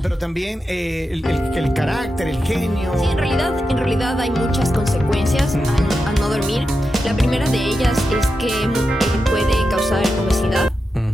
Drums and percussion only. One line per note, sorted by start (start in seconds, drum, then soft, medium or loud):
4.36 high tom medium
4.62 mid tom medium
4.74 mid tom medium
4.87 mid tom medium
5.13 floor tom medium
5.26 floor tom medium
5.39 kick loud
5.39 closed hi-hat medium
5.65 closed hi-hat medium
5.78 kick medium
5.90 snare medium
5.90 closed hi-hat medium
6.16 kick medium
6.16 closed hi-hat medium
6.42 closed hi-hat medium
6.68 closed hi-hat medium
6.94 snare medium
6.94 closed hi-hat medium
7.20 kick loud
7.20 closed hi-hat medium
7.46 closed hi-hat medium
7.71 closed hi-hat medium
7.85 kick medium
7.97 snare loud
7.97 closed hi-hat medium
8.23 kick medium
8.23 closed hi-hat medium
8.49 closed hi-hat medium
8.75 closed hi-hat medium
9.01 snare medium
9.01 closed hi-hat medium
9.27 kick medium
9.27 closed hi-hat medium
9.40 closed hi-hat medium
9.53 kick loud
9.53 closed hi-hat medium
9.78 closed hi-hat medium
10.04 snare loud
10.04 closed hi-hat medium
10.30 kick medium
10.30 closed hi-hat medium
10.56 closed hi-hat medium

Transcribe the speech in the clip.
pero también eh, el, el- el carácter, el genio... Sí, en realidad, en realidad hay muchas consecuencias Ujú. al, al no dormir. La primera de ellas es que eh, puede causar obesidad.